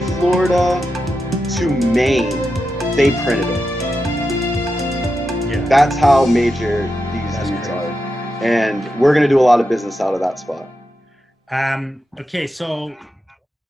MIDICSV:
0, 0, Header, 1, 6, 480
1, 0, Start_track
1, 0, Key_signature, -1, "major"
1, 0, Tempo, 495868
1, 77, Time_signature, 4, 2, 24, 8
1, 12612, End_track
2, 0, Start_track
2, 0, Title_t, "Violin section"
2, 0, Program_c, 0, 48
2, 0, Note_on_c, 0, 72, 94
2, 1274, Note_off_c, 0, 72, 0
2, 1746, Note_on_c, 0, 72, 97
2, 2673, Note_off_c, 0, 72, 0
2, 2715, Note_on_c, 0, 76, 105
2, 2956, Note_off_c, 0, 76, 0
2, 2962, Note_on_c, 0, 77, 114
2, 3199, Note_off_c, 0, 77, 0
2, 3199, Note_on_c, 0, 74, 113
2, 3678, Note_off_c, 0, 74, 0
2, 3683, Note_on_c, 0, 76, 99
2, 3919, Note_on_c, 0, 77, 108
2, 3920, Note_off_c, 0, 76, 0
2, 5319, Note_off_c, 0, 77, 0
2, 12612, End_track
3, 0, Start_track
3, 0, Title_t, "Felt piano"
3, 0, Program_c, 1, 0
3, 0, Control_c, 1, 64, 127
3, 0, Note_on_c, 1, 52, 86
3, 0, Note_on_c, 1, 55, 73
3, 0, Note_on_c, 1, 60, 79
3, 0, Note_on_c, 1, 64, 72
3, 0, Note_on_c, 1, 67, 104
3, 81, Note_off_c, 1, 52, 0
3, 81, Note_on_c, 1, 52, 85
3, 307, Note_off_c, 1, 52, 0
3, 319, Note_off_c, 1, 55, 0
3, 319, Note_on_c, 1, 55, 81
3, 546, Note_off_c, 1, 55, 0
3, 560, Note_off_c, 1, 60, 0
3, 560, Note_on_c, 1, 60, 78
3, 786, Note_off_c, 1, 60, 0
3, 799, Note_off_c, 1, 64, 0
3, 799, Note_on_c, 1, 64, 86
3, 1026, Note_off_c, 1, 64, 0
3, 1039, Note_on_c, 1, 52, 82
3, 1266, Note_off_c, 1, 52, 0
3, 1281, Note_on_c, 1, 55, 108
3, 1507, Note_off_c, 1, 55, 0
3, 1518, Note_on_c, 1, 60, 85
3, 1745, Note_off_c, 1, 60, 0
3, 1759, Note_on_c, 1, 64, 80
3, 1986, Note_off_c, 1, 64, 0
3, 1997, Note_on_c, 1, 62, 102
3, 2012, Control_c, 1, 64, 0
3, 2019, Note_off_c, 1, 67, 0
3, 2191, Control_c, 1, 64, 127
3, 2225, Note_off_c, 1, 62, 0
3, 2237, Note_on_c, 1, 60, 77
3, 2465, Note_off_c, 1, 60, 0
3, 2480, Note_on_c, 1, 58, 78
3, 2615, Note_off_c, 1, 58, 0
3, 2718, Note_on_c, 1, 53, 84
3, 2946, Note_off_c, 1, 53, 0
3, 2960, Note_on_c, 1, 50, 89
3, 3187, Note_off_c, 1, 50, 0
3, 3199, Note_on_c, 1, 53, 81
3, 3426, Note_off_c, 1, 53, 0
3, 3439, Note_on_c, 1, 58, 82
3, 3666, Note_off_c, 1, 58, 0
3, 3679, Note_on_c, 1, 60, 77
3, 3906, Note_off_c, 1, 60, 0
3, 3917, Note_on_c, 1, 50, 83
3, 4145, Note_off_c, 1, 50, 0
3, 4156, Note_on_c, 1, 53, 112
3, 4385, Note_off_c, 1, 53, 0
3, 4396, Note_on_c, 1, 58, 82
3, 4625, Note_off_c, 1, 58, 0
3, 4635, Note_on_c, 1, 60, 86
3, 4864, Note_off_c, 1, 60, 0
3, 4874, Note_on_c, 1, 62, 107
3, 5104, Note_off_c, 1, 62, 0
3, 5119, Note_on_c, 1, 53, 80
3, 5346, Note_off_c, 1, 53, 0
3, 5354, Note_on_c, 1, 50, 82
3, 5581, Note_off_c, 1, 50, 0
3, 5595, Note_on_c, 1, 50, 78
3, 5824, Note_off_c, 1, 50, 0
3, 5835, Note_on_c, 1, 53, 96
3, 5851, Control_c, 1, 64, 0
3, 6037, Control_c, 1, 64, 127
3, 6059, Note_off_c, 1, 53, 0
3, 12110, Control_c, 1, 64, 0
3, 12612, End_track
4, 0, Start_track
4, 0, Title_t, "String quartet"
4, 0, Program_c, 2, 48
4, 0, Note_on_c, 2, 48, 77
4, 0, Note_on_c, 2, 52, 74
4, 0, Note_on_c, 2, 55, 70
4, 0, Note_on_c, 2, 64, 70
4, 0, Note_on_c, 2, 67, 90
4, 1956, Note_off_c, 2, 55, 0
4, 1957, Note_off_c, 2, 67, 0
4, 1959, Note_off_c, 2, 52, 0
4, 1959, Note_off_c, 2, 64, 0
4, 1993, Note_on_c, 2, 58, 76
4, 1995, Note_on_c, 2, 65, 92
4, 1997, Note_on_c, 2, 62, 72
4, 1999, Note_on_c, 2, 53, 74
4, 5797, Note_off_c, 2, 58, 0
4, 5798, Note_off_c, 2, 65, 0
4, 5799, Note_off_c, 2, 62, 0
4, 5800, Note_off_c, 2, 48, 0
4, 5800, Note_off_c, 2, 53, 0
4, 5838, Note_on_c, 2, 48, 80
4, 5840, Note_on_c, 2, 55, 75
4, 5841, Note_on_c, 2, 67, 88
4, 5843, Note_on_c, 2, 65, 75
4, 5844, Note_on_c, 2, 57, 68
4, 10316, Note_off_c, 2, 48, 0
4, 10317, Note_off_c, 2, 55, 0
4, 10319, Note_off_c, 2, 67, 0
4, 10321, Note_off_c, 2, 65, 0
4, 10322, Note_off_c, 2, 57, 0
4, 12612, End_track
5, 0, Start_track
5, 0, Title_t, "Analog synth bass"
5, 0, Program_c, 3, 38
5, 0, Note_on_c, 3, 36, 94
5, 1972, Note_off_c, 3, 36, 0
5, 1997, Note_on_c, 3, 34, 95
5, 5813, Note_off_c, 3, 34, 0
5, 5838, Note_on_c, 3, 29, 107
5, 7239, Note_off_c, 3, 29, 0
5, 12612, End_track
6, 0, Start_track
6, 0, Title_t, "Drums"
6, 77, Note_on_c, 9, 42, 44
6, 79, Note_on_c, 9, 36, 98
6, 174, Note_off_c, 9, 42, 0
6, 176, Note_off_c, 9, 36, 0
6, 200, Note_on_c, 9, 42, 21
6, 297, Note_off_c, 9, 42, 0
6, 320, Note_on_c, 9, 42, 69
6, 320, Note_on_c, 9, 77, 65
6, 416, Note_off_c, 9, 42, 0
6, 416, Note_off_c, 9, 77, 0
6, 440, Note_on_c, 9, 42, 30
6, 537, Note_off_c, 9, 42, 0
6, 559, Note_on_c, 9, 36, 106
6, 560, Note_on_c, 9, 42, 39
6, 656, Note_off_c, 9, 36, 0
6, 657, Note_off_c, 9, 42, 0
6, 679, Note_on_c, 9, 42, 21
6, 775, Note_off_c, 9, 42, 0
6, 799, Note_on_c, 9, 42, 77
6, 896, Note_off_c, 9, 42, 0
6, 920, Note_on_c, 9, 42, 32
6, 920, Note_on_c, 9, 77, 68
6, 1016, Note_off_c, 9, 42, 0
6, 1016, Note_off_c, 9, 77, 0
6, 1039, Note_on_c, 9, 36, 101
6, 1039, Note_on_c, 9, 42, 42
6, 1136, Note_off_c, 9, 36, 0
6, 1136, Note_off_c, 9, 42, 0
6, 1160, Note_on_c, 9, 42, 22
6, 1257, Note_off_c, 9, 42, 0
6, 1280, Note_on_c, 9, 42, 66
6, 1377, Note_off_c, 9, 42, 0
6, 1400, Note_on_c, 9, 42, 31
6, 1497, Note_off_c, 9, 42, 0
6, 1518, Note_on_c, 9, 36, 102
6, 1519, Note_on_c, 9, 42, 41
6, 1519, Note_on_c, 9, 77, 66
6, 1615, Note_off_c, 9, 36, 0
6, 1616, Note_off_c, 9, 42, 0
6, 1616, Note_off_c, 9, 77, 0
6, 1636, Note_on_c, 9, 42, 21
6, 1733, Note_off_c, 9, 42, 0
6, 1757, Note_on_c, 9, 42, 72
6, 1854, Note_off_c, 9, 42, 0
6, 1881, Note_on_c, 9, 42, 33
6, 1978, Note_off_c, 9, 42, 0
6, 1996, Note_on_c, 9, 36, 94
6, 1997, Note_on_c, 9, 42, 42
6, 2093, Note_off_c, 9, 36, 0
6, 2093, Note_off_c, 9, 42, 0
6, 2118, Note_on_c, 9, 42, 21
6, 2118, Note_on_c, 9, 77, 70
6, 2215, Note_off_c, 9, 42, 0
6, 2215, Note_off_c, 9, 77, 0
6, 2236, Note_on_c, 9, 42, 75
6, 2333, Note_off_c, 9, 42, 0
6, 2360, Note_on_c, 9, 42, 29
6, 2456, Note_off_c, 9, 42, 0
6, 2474, Note_on_c, 9, 42, 40
6, 2476, Note_on_c, 9, 36, 103
6, 2571, Note_off_c, 9, 42, 0
6, 2573, Note_off_c, 9, 36, 0
6, 2599, Note_on_c, 9, 42, 20
6, 2696, Note_off_c, 9, 42, 0
6, 2714, Note_on_c, 9, 42, 74
6, 2714, Note_on_c, 9, 77, 69
6, 2811, Note_off_c, 9, 42, 0
6, 2811, Note_off_c, 9, 77, 0
6, 2833, Note_on_c, 9, 42, 32
6, 2929, Note_off_c, 9, 42, 0
6, 2952, Note_on_c, 9, 42, 45
6, 2956, Note_on_c, 9, 36, 102
6, 3049, Note_off_c, 9, 42, 0
6, 3053, Note_off_c, 9, 36, 0
6, 3076, Note_on_c, 9, 42, 21
6, 3172, Note_off_c, 9, 42, 0
6, 3195, Note_on_c, 9, 42, 66
6, 3292, Note_off_c, 9, 42, 0
6, 3316, Note_on_c, 9, 42, 30
6, 3316, Note_on_c, 9, 77, 64
6, 3412, Note_off_c, 9, 42, 0
6, 3412, Note_off_c, 9, 77, 0
6, 3437, Note_on_c, 9, 36, 104
6, 3440, Note_on_c, 9, 42, 41
6, 3534, Note_off_c, 9, 36, 0
6, 3537, Note_off_c, 9, 42, 0
6, 3560, Note_on_c, 9, 42, 20
6, 3657, Note_off_c, 9, 42, 0
6, 3681, Note_on_c, 9, 42, 76
6, 3778, Note_off_c, 9, 42, 0
6, 3801, Note_on_c, 9, 42, 31
6, 3898, Note_off_c, 9, 42, 0
6, 3918, Note_on_c, 9, 36, 102
6, 3920, Note_on_c, 9, 42, 43
6, 3920, Note_on_c, 9, 77, 70
6, 4015, Note_off_c, 9, 36, 0
6, 4017, Note_off_c, 9, 42, 0
6, 4017, Note_off_c, 9, 77, 0
6, 4037, Note_on_c, 9, 42, 22
6, 4134, Note_off_c, 9, 42, 0
6, 4160, Note_on_c, 9, 42, 69
6, 4256, Note_off_c, 9, 42, 0
6, 4278, Note_on_c, 9, 42, 31
6, 4375, Note_off_c, 9, 42, 0
6, 4398, Note_on_c, 9, 36, 112
6, 4402, Note_on_c, 9, 42, 43
6, 4494, Note_off_c, 9, 36, 0
6, 4498, Note_off_c, 9, 42, 0
6, 4519, Note_on_c, 9, 42, 20
6, 4519, Note_on_c, 9, 77, 68
6, 4616, Note_off_c, 9, 42, 0
6, 4616, Note_off_c, 9, 77, 0
6, 4639, Note_on_c, 9, 42, 73
6, 4736, Note_off_c, 9, 42, 0
6, 4758, Note_on_c, 9, 42, 33
6, 4855, Note_off_c, 9, 42, 0
6, 4878, Note_on_c, 9, 36, 108
6, 4881, Note_on_c, 9, 42, 43
6, 4974, Note_off_c, 9, 36, 0
6, 4978, Note_off_c, 9, 42, 0
6, 5003, Note_on_c, 9, 42, 21
6, 5099, Note_off_c, 9, 42, 0
6, 5119, Note_on_c, 9, 42, 70
6, 5119, Note_on_c, 9, 77, 66
6, 5215, Note_off_c, 9, 42, 0
6, 5215, Note_off_c, 9, 77, 0
6, 5242, Note_on_c, 9, 42, 32
6, 5339, Note_off_c, 9, 42, 0
6, 5358, Note_on_c, 9, 36, 96
6, 5360, Note_on_c, 9, 42, 42
6, 5455, Note_off_c, 9, 36, 0
6, 5457, Note_off_c, 9, 42, 0
6, 5480, Note_on_c, 9, 42, 20
6, 5577, Note_off_c, 9, 42, 0
6, 5598, Note_on_c, 9, 42, 74
6, 5695, Note_off_c, 9, 42, 0
6, 5718, Note_on_c, 9, 42, 32
6, 5718, Note_on_c, 9, 77, 68
6, 5815, Note_off_c, 9, 42, 0
6, 5815, Note_off_c, 9, 77, 0
6, 5838, Note_on_c, 9, 36, 118
6, 5838, Note_on_c, 9, 49, 86
6, 5934, Note_off_c, 9, 49, 0
6, 5935, Note_off_c, 9, 36, 0
6, 12612, End_track
0, 0, End_of_file